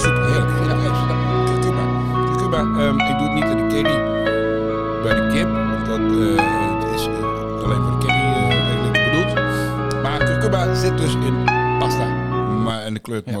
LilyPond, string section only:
\new Staff \with { instrumentName = "String section" } { \time 6/8 \key a \lydian \tempo 4. = 47 << { <dis fis'>2. | <cis a e'>2.~ | <cis a e'>2. | <dis gis gis'>2. |
<cis fis dis'>2. | } \\ { <b cis'>2. | b2.~ | b2.~ | b2.~ |
b2. | } >> }